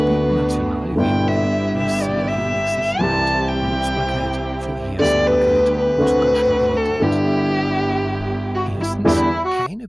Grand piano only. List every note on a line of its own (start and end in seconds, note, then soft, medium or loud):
0.00 0.91 D2 medium
0.00 0.91 D3 medium
0.00 0.91 A3 soft
0.00 0.92 B3 soft
0.00 0.92 F#4 medium
0.96 2.90 G1 medium
0.96 2.90 G2 medium
0.96 2.89 D3 medium
0.96 2.90 G3 soft
0.96 2.91 B3 soft
1.00 2.92 E4 medium
2.99 4.90 C2 medium
2.99 4.90 C3 medium
2.99 4.89 E3 medium
2.99 4.90 G3 medium
2.99 4.91 C4 soft
2.99 4.91 G4 medium
4.99 5.95 D2 medium
4.99 5.95 D3 medium
4.99 5.94 G3 soft
4.99 5.95 B3 medium
5.04 5.96 G4 medium
5.98 6.96 D2 medium
5.98 6.96 D3 medium
5.98 6.96 A3 medium
5.98 6.96 C4 medium
6.03 6.97 F#4 medium
7.00 8.96 G1 medium
7.00 8.96 G2 medium
7.00 8.95 D3 medium
7.00 8.96 G3 medium
7.00 8.97 B3 medium
7.04 8.97 E4 medium
9.05 9.27 E2 medium
9.05 9.27 D3 medium
9.05 9.27 E3 medium
9.05 9.27 G3 medium
9.05 9.27 B3 medium
9.05 9.27 E4 medium